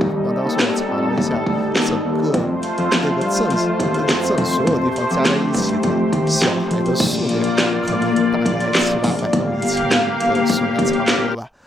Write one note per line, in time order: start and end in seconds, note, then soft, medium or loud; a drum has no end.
0.00 0.21 D#2 loud
0.00 2.30 G3 medium
0.00 2.30 D#4 medium
0.00 2.32 A4 medium
0.00 kick loud
0.45 0.55 D#2 medium
0.59 0.80 D#2 loud
0.59 snare loud
0.88 1.09 F2 loud
1.18 1.38 D#2 loud
1.18 kick medium
1.46 1.67 D2 medium
1.46 kick medium
1.76 1.96 D#2 loud
1.76 snare loud
2.05 2.25 D#2 medium
2.34 2.54 F2 loud
2.34 6.96 A3 medium
2.34 4.65 F4 medium
2.34 6.96 C5 medium
2.34 kick loud
2.34 closed hi-hat medium
2.63 closed hi-hat medium
2.78 2.88 F2 loud
2.78 closed hi-hat medium
2.92 3.13 F2 loud
2.92 snare loud
2.92 closed hi-hat medium
3.21 3.42 G2 medium
3.21 closed hi-hat medium
3.36 closed hi-hat soft
3.50 3.71 F2 medium
3.50 closed hi-hat medium
3.80 4.00 D#2 medium
3.80 kick medium
3.80 closed hi-hat medium
3.94 closed hi-hat soft
4.09 4.29 F2 medium
4.09 snare loud
4.09 closed hi-hat medium
4.38 4.58 F2 loud
4.38 kick medium
4.38 closed hi-hat medium
4.53 closed hi-hat medium
4.67 4.88 F2 loud
4.67 6.98 G4 medium
4.67 kick loud
4.67 closed hi-hat medium
4.96 closed hi-hat medium
5.11 5.21 F2 loud
5.11 closed hi-hat medium
5.25 5.46 F2 loud
5.25 snare loud
5.25 closed hi-hat medium
5.54 5.75 G2 medium
5.54 kick medium
5.54 closed hi-hat medium
5.69 closed hi-hat soft
5.83 6.04 F2 loud
5.83 kick medium
5.83 closed hi-hat medium
6.13 6.33 D#2 medium
6.13 kick medium
6.13 closed hi-hat medium
6.27 closed hi-hat soft
6.42 6.62 F2 loud
6.42 snare loud
6.42 closed hi-hat medium
6.71 6.91 F2 medium
6.71 closed hi-hat medium
6.86 closed hi-hat medium
7.00 7.21 A#1 loud
7.00 9.31 A#3 medium
7.00 9.31 F4 medium
7.00 9.31 D5 medium
7.00 kick loud
7.00 closed hi-hat medium
7.00 crash loud
7.29 7.50 A#1 loud
7.29 closed hi-hat medium
7.44 closed hi-hat medium
7.58 7.79 A#1 loud
7.58 snare loud
7.58 closed hi-hat medium
7.88 8.08 A#1 loud
7.88 closed hi-hat medium
8.02 closed hi-hat soft
8.16 8.37 A#1 loud
8.16 closed hi-hat medium
8.46 8.66 A#1 loud
8.46 kick medium
8.46 closed hi-hat medium
8.60 closed hi-hat soft
8.75 8.95 A#1 loud
8.75 snare loud
8.75 clap loud
8.75 closed hi-hat medium
9.04 9.24 A#1 loud
9.04 kick medium
9.04 open hi-hat medium
9.19 closed hi-hat medium
9.33 9.54 G1 loud
9.33 11.35 A#3 medium
9.33 11.35 G4 medium
9.33 11.35 F5 loud
9.33 kick loud
9.33 closed hi-hat medium
9.62 9.83 G1 loud
9.62 closed hi-hat medium
9.77 closed hi-hat medium
9.91 10.12 G1 loud
9.91 snare loud
9.91 closed hi-hat medium
10.20 10.41 G1 loud
10.20 closed hi-hat medium
10.35 closed hi-hat soft
10.49 10.70 G1 loud
10.49 kick medium
10.49 closed hi-hat medium
10.79 10.99 G1 loud
10.79 kick medium
10.79 closed hi-hat medium
10.93 closed hi-hat soft
11.08 11.28 G1 loud
11.08 snare loud
11.08 clap loud
11.08 closed hi-hat medium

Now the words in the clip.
然后当时我查了一下，整个。那个镇，那个镇所有地方加在一起的小孩的数量，可能也就大概七八百到一千的数量差不多吧。